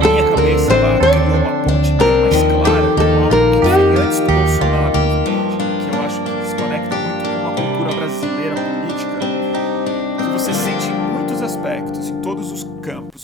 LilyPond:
<<
  \new Staff \with { instrumentName = "Nylon-string guitar" } { \time 4/4 \key g \minor \tempo 4 = 92 a'8 bes'8 c''8 d''4. bes'4 | a'8 a'8 bes'8 g'2 r8 | r1 | r1 |
r1 | }
  \new Staff \with { instrumentName = "Clean electric guitar" } { \time 4/4 \key g \minor <f a'>8 c'8 d'8 a'8 d'4 d'8 f8 | <f g'>8 bes8 f'8 g'8 f'8 g'8 f'8 bes8 | f8 bes8 d'8 bes8 f8 d'8 bes8 g8 | g8 d'8 ees'8 d'8 g8 ees'8 d'8 ees'8 |
<f bes d'>1 | }
  \new Staff \with { instrumentName = "Steel-string acoustic guitar" } { \time 4/4 \key g \minor d8 d'8 c'8 d'4 d'8 c'8 ees8 | ees8 ees'8 bes8 ees'8 g'8 ees'8 bes8 g'8 | g,8 d'8 bes8 d'8 bes8 g'8 d'8 c8 | c8 d'8 c'8 d'8 c'8 g'8 d'8 c'8 |
<g, d f bes d' g'>1 | }
  \new Staff \with { instrumentName = "Fingered electric bass" } { \clef bass \time 4/4 \key g \minor d,8 d,8 a,,8 ees,8. r16 d,8 c,8 ees,8~ | ees,8 ees,8 bes,,8 f,8. r16 ees,8 d,8 d,8 | r1 | r1 |
r1 | }
>>